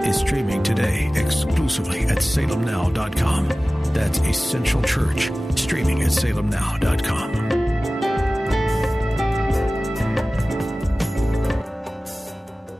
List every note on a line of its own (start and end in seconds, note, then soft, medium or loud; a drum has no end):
0.00 1.46 D3 medium
0.00 1.45 F3 medium
0.00 1.46 G3 medium
0.00 0.48 A#3 medium
0.00 1.46 A#3 medium
0.00 0.49 D4 medium
0.00 0.50 F4 medium
0.00 1.13 G4 medium
0.00 0.46 A4 medium
0.00 1.51 A5 medium
0.00 shaker soft
0.16 0.30 F1 medium
0.16 kick loud
0.16 shaker soft
0.35 shaker soft
0.48 0.95 G2 medium
0.48 0.62 A#3 medium
0.48 0.62 D4 medium
0.48 0.63 F4 medium
0.48 0.63 C5 medium
0.48 shaker medium
0.65 1.12 A#3 medium
0.65 1.12 D4 medium
0.65 1.13 F4 medium
0.65 1.13 G4 medium
0.65 cross-stick soft
0.65 shaker soft
0.83 kick loud
0.83 cross-stick medium
0.83 shaker soft
1.00 1.45 D2 medium
1.00 shaker soft
1.16 1.45 A#3 medium
1.16 1.46 D4 medium
1.16 1.46 F4 medium
1.16 1.47 C5 medium
1.16 shaker medium
1.35 shaker soft
1.47 1.63 D2 medium
1.47 6.46 C3 medium
1.47 6.46 F3 medium
1.47 4.14 A3 medium
1.47 2.45 C4 medium
1.47 6.46 D4 medium
1.47 2.45 E4 medium
1.47 2.46 F4 medium
1.47 kick loud
1.47 shaker soft
1.52 2.47 A4 medium
1.68 shaker soft
1.84 shaker medium
2.00 2.27 A1 medium
2.00 low conga medium
2.00 shaker soft
2.16 kick medium
2.16 cross-stick medium
2.16 shaker soft
2.33 2.47 D2 medium
2.33 high conga medium
2.33 shaker soft
2.49 3.12 C4 medium
2.49 3.12 E4 medium
2.49 3.13 F4 medium
2.49 3.13 A4 medium
2.49 low conga medium
2.49 shaker medium
2.68 shaker soft
2.83 2.97 C2 medium
2.83 kick loud
2.83 shaker soft
3.01 shaker soft
3.15 3.62 D2 medium
3.15 3.30 C4 medium
3.15 3.30 E4 medium
3.15 3.31 F4 medium
3.15 3.31 A4 medium
3.15 shaker medium
3.35 shaker soft
3.50 kick loud
3.50 cross-stick medium
3.50 shaker soft
3.66 4.11 D2 medium
3.66 shaker soft
3.83 low conga medium
3.83 shaker medium
4.02 shaker soft
4.14 4.30 D2 loud
4.14 6.48 G3 medium
4.14 5.11 C4 medium
4.14 5.12 E4 medium
4.14 5.13 F4 medium
4.14 kick loud
4.14 shaker soft
4.19 5.14 A4 loud
4.35 shaker soft
4.52 shaker medium
4.66 4.94 A1 medium
4.66 cross-stick soft
4.66 low conga medium
4.66 shaker soft
4.83 kick medium
4.83 cross-stick loud
4.83 shaker soft
5.00 5.13 D2 medium
5.00 high conga soft
5.00 shaker soft
5.15 5.78 C4 medium
5.15 5.79 E4 medium
5.15 5.79 F4 medium
5.15 5.80 A4 medium
5.15 low conga medium
5.15 shaker medium
5.35 shaker soft
5.50 5.64 C2 medium
5.50 kick medium
5.50 shaker soft
5.68 shaker soft
5.82 6.33 D2 medium
5.82 5.97 C4 medium
5.82 5.97 E4 medium
5.82 5.98 F4 medium
5.82 5.98 A4 medium
5.82 shaker medium
6.01 cross-stick soft
6.01 shaker soft
6.17 kick medium
6.17 cross-stick medium
6.17 shaker soft
6.33 6.78 A1 medium
6.33 high conga medium
6.33 shaker soft
6.49 11.62 C#3 medium
6.49 11.62 G3 medium
6.49 11.62 A3 medium
6.49 11.62 E5 medium
6.49 shaker medium
6.68 shaker soft
6.81 6.97 A1 loud
6.81 7.78 C#4 medium
6.81 7.79 E4 medium
6.81 7.80 G4 medium
6.81 kick loud
6.85 7.80 A4 loud
6.85 shaker soft
7.02 shaker soft
7.18 shaker medium
7.33 7.60 A2 medium
7.33 low conga medium
7.33 shaker soft
7.50 8.02 F4 medium
7.50 kick medium
7.50 cross-stick loud
7.50 shaker soft
7.67 7.80 A1 loud
7.67 high conga medium
7.67 shaker soft
7.82 8.45 C#4 medium
7.82 8.46 E4 medium
7.82 8.46 G4 medium
7.82 8.47 A4 medium
7.82 low conga medium
7.82 shaker medium
8.02 8.52 G4 medium
8.02 shaker soft
8.17 8.30 G1 medium
8.17 kick medium
8.17 shaker soft
8.35 shaker soft
8.49 8.95 A1 medium
8.49 8.63 C#4 medium
8.49 8.64 E4 medium
8.49 8.64 G4 medium
8.49 8.65 A4 medium
8.49 9.14 A4 loud
8.49 shaker medium
8.68 shaker soft
8.83 kick loud
8.83 cross-stick medium
8.83 shaker soft
9.00 9.45 A1 medium
9.00 shaker soft
9.16 11.47 G4 medium
9.16 low conga medium
9.16 shaker medium
9.35 shaker soft
9.47 9.63 A1 loud
9.47 10.45 C#4 medium
9.47 10.45 E4 medium
9.47 10.46 G4 medium
9.47 kick loud
9.47 shaker soft
9.52 10.47 A4 loud
9.68 shaker soft
9.84 shaker medium
10.00 10.27 A2 medium
10.00 cross-stick soft
10.00 low conga medium
10.00 shaker soft
10.17 kick medium
10.17 cross-stick loud
10.17 shaker soft
10.33 10.47 A1 loud
10.33 high conga medium
10.33 shaker soft
10.49 11.12 C#4 medium
10.49 11.13 E4 medium
10.49 11.13 G4 medium
10.49 11.13 A4 medium
10.49 low conga medium
10.49 shaker medium
10.68 shaker soft
10.83 10.97 G1 medium
10.83 kick loud
10.83 shaker soft
11.01 shaker soft
11.15 11.62 A1 medium
11.15 11.29 C#4 medium
11.15 11.29 E4 medium
11.15 11.29 G4 medium
11.15 11.30 A4 medium
11.15 shaker medium
11.32 11.62 C#4 medium
11.32 11.62 E4 medium
11.32 11.62 G4 medium
11.32 11.62 A4 medium
11.32 cross-stick soft
11.32 shaker soft
11.50 kick loud
11.50 cross-stick medium
11.50 shaker soft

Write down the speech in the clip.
is streaming today exclusively at salemnow.com. That's Essential Church, streaming at salemnow.com.